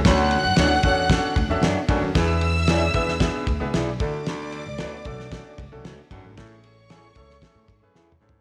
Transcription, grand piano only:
X:1
M:4/4
L:1/16
Q:1/4=114
K:Dlyd
V:1 name="Grand piano"
[CDFAc]3 z [CDFAc] z [CDFAc] z [CDFAc]2 z [CDFAe]2 z [CDFAc] z | [B,DEGB]3 z [B,DEGc] z [B,DEGB] z [B,DEGB]2 z [B,DEGB]2 z [A,DFA]2- | [A,DFA]3 z [A,CDFB] z [A,CDFA] z [A,CDFA]2 z [A,CDFA]2 z [A,CDFA] z | [A,CEGA]3 z [A,CEGA] z [A,CEGA] z [A,CEGA]2 z [A,CEGB]2 z [A,CEGA] z |]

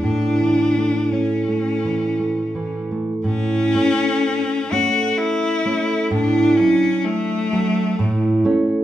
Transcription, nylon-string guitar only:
X:1
M:3/4
L:1/8
Q:1/4=64
K:A
V:1 name="Nylon-string guitar"
(3A,, E, A, (3C A, E, (3A, E, A, | A,, [A,C]2 [A,C]2 [A,C] | A,, [F,D]2 [F,D] A,, [A,C] |]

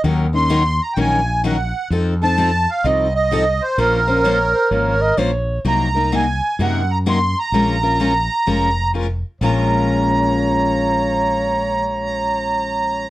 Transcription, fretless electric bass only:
X:1
M:4/4
L:1/8
Q:"Swing" 1/4=128
K:Bbm
V:1 name="Fretless electric bass" clef=bass
E,,4 B,,,4 | F,,4 C,,4 | B,,,4 A,,,2 B,,,2 | C,,4 G,,4 |
B,,,4 F,,,4 | B,,,8- | B,,,8 |]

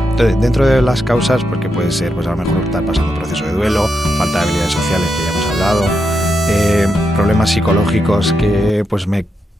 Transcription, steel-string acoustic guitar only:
X:1
M:4/4
L:1/16
Q:"Swing 16ths" 1/4=83
K:D
V:1 name="Steel-string acoustic guitar"
[A,,E,G,CE]3 [G,CE]3 [E,G,CE]3 [G,CE]4 [A,,E,G,CE]3 | [D,A,DF]2 [D,A,DF]4 [D,A,DF]2 [D,A,DF]2 [D,A,DF]3 [D,A,DF]3 | [E,,B,,E,G,B,G]2 [E,G,B,G]4 [E,G,B,G]2 [E,G,B,G]2 [E,,B,,E,G,B,G]3 [E,,B,,E,G,B,G]3 |]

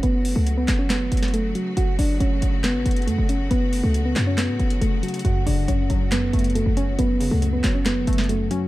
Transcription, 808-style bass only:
X:1
M:4/4
L:1/16
Q:1/4=138
K:F#m
V:1 name="808-style bass" clef=bass
F,,,3 C,,3 F,,,4 F,,,4 z2 | F,,,2 F,,,2 F,,,2 F,,,3 G,,, F,,,2 F,, F,,,3 | F,,,3 C,,3 F,,3 A,, F,,,2 ^E,,,2 z2 | F,,,2 ^E,,,2 F,,,2 F,,,4 F,,,3 F,,,3 |
F,,,3 C,,3 F,,,4 F,,,4 z2 |]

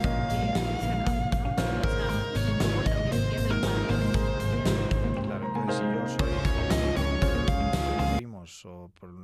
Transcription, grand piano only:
X:1
M:4/4
L:1/16
Q:1/4=117
K:Db
V:1 name="Grand piano"
[DFBe]6- [DFBe] z4 z [DFBc]2 [EABc]2- | [EABc]4- [EABc] z6 z [EABc]4 | [EABc]6- [EABc] z3 b a [EABcf]4 | [DFAd]6- [DFAd] z [DFAcd]6- [DFAcd] z |]
V:2 name="Grand piano" clef=bass
B,,6 z8 A,,2- | A,,4 z8 z2 A,,2- | A,,4 z12 | D,6 z8 z2 |]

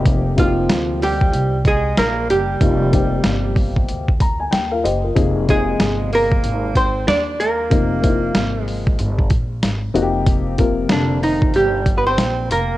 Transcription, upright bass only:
X:1
M:4/4
L:1/8
Q:"Swing 16ths" 1/4=94
K:Eb
V:1 name="Upright bass" clef=bass
F,,,2 D,,2 C,,2 B,,, _G,,, | F,,,2 G,,,2 D,,2 E,, _G,,, | F,,,2 G,,,2 A,,,2 E,,2 | F,,,2 A,,,2 G,,, B,,, A,,, F,,,- |
F,,,2 F,,,2 G,,,2 B,,, F,,, |]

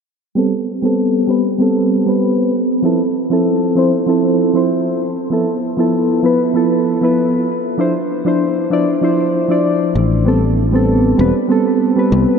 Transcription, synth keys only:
X:1
M:4/4
L:1/16
Q:1/4=97
K:Am
V:1 name="Synth keys"
z2 [G,B,CA] z2 [G,B,CA]3 [G,B,CB] z [G,B,CA]3 [G,B,CB]3 | z2 [F,CEA] z2 [F,CEA]3 [F,CEc] z [F,CEA]3 [F,CEc]3 | z2 [F,B,EA] z2 [F,B,EA]3 [F,B,EB] z [F,B,EA]3 [F,B,EB]3 | z2 [F,DEc] z2 [F,DEc]3 [F,DEd] z [F,DEc]3 [F,DEd]3 |
z2 [G,B,CA] z2 [G,B,CA]3 [G,B,CB] z [G,B,CA]3 [G,B,CB]3 |]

